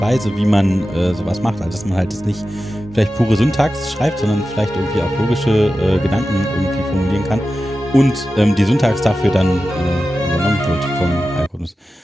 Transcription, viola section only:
Already playing: G#3 D#4
2.97 C#5
3.95 C5
4.20 G#4
4.44 A#4
5.47 G#4
5.97 C#5
6.94 A#4
7.41 G#4
8.32 A#4
9.70 C5
10.16 C#5
10.40 F5
10.62 D#5
10.86 F5
11.07 D#5

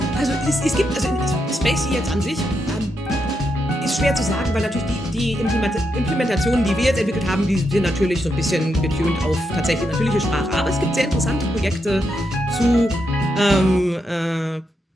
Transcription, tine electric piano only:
Already playing: E3 B3 D#4
0.01 G#5
0.15 F#5
0.31 F#5
0.45 E3 B3 D#4 E5
0.62 C#5
0.74 B4
0.90 G#4
1.05 F#4
1.21 F#4
1.33 E4
1.60 E3 B3 G4
1.64 D#4 G#4
3.06 G5
3.11 G#5
3.69 F#5
3.99 E3 B3 D#4 F#5
4.18 E5
4.27 D#5
4.32 E5
5.45 G5
5.50 G#5
6.08 F#5
6.39 F#5
6.56 E5
6.65 E3 B3 C5 C#5
6.69 D#4
8.76 E3 B3 D#4
9.02 C6
9.07 C#6
9.22 B5
9.36 G#5
9.52 F#5
9.64 E5
9.81 C#5
9.93 B4
10.08 G#4
10.22 E3 B3 D#4 F#4
10.52 C#4 E4
11.12 E3 B3 D#4
12.09 A#5
12.13 B5
12.34 G#5
12.53 F#5
12.74 E5
12.94 B5
13.13 G#5 B5
13.50 E3 G#3 B3 D#4

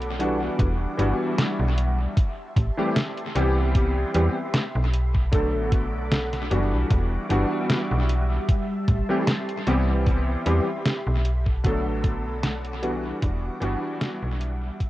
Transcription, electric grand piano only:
Already playing: D3 F#3 A3 B3 A4
0.19 E3 G3 B3 D4 F#4
0.97 E3 G3 B3 D4 F#4
2.77 E3 G3 A3 C4 G4
3.35 E3 G3 B3 C4 G4
4.14 E3 G3 B3 C4 G4
5.32 D3 F#3 A3 B3 A4
6.51 E3 G3 B3 D4 F#4
7.29 E3 G3 B3 D4 F#4
9.09 E3 G3 A3 C4 G4
9.67 E3 G3 B3 C4 G4
10.46 E3 G3 B3 C4 G4
11.63 D3 F#3 A3 B3 A4
12.82 E3 G3 B3 D4 F#4
13.60 E3 G3 B3 D4 F#4

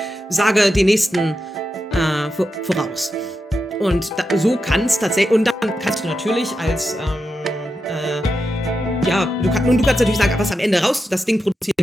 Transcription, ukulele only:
Already playing: C4 G4 A4
0.00 E5
0.36 C4 G4 A4 E5
0.55 C4 A4 E5
1.16 C4 G4 A4 E5
1.55 C4 G4 A4 E5
1.74 C4 A4 E5
1.95 E4 A4 D5 E5
2.54 E4 A4 E5
2.75 E4 A4 D5 E5
3.12 E4 A4 D5 E5
3.52 E4 A4 D5 E5
3.71 E4 A4 E5
4.29 E4 A4 D5 E5
4.68 C4 A4 B4 E5
4.89 C4 A4 E5
5.09 C4 A4 B4 E5
5.67 C4 A4 E5
5.88 C4 A4 B4 E5
6.27 C4 A4 B4 E5
6.67 F#4 A4 D5 E5
6.86 F#4 A4 E5
7.44 F#4 A4 D5 E5
7.65 F#4 A4 E5
7.83 F#4 A4 D5 E5
8.04 F#4 A4 E5
8.25 C4 A4 B4 E5
8.65 C4 A4 B4 E5
8.84 C4 A4 E5
9.04 A4 B4 E5
9.44 C4 A4 B4 E5
9.64 C4 A4 E5
10.04 C4 A4 E5
10.25 C4 A4 B4 E5

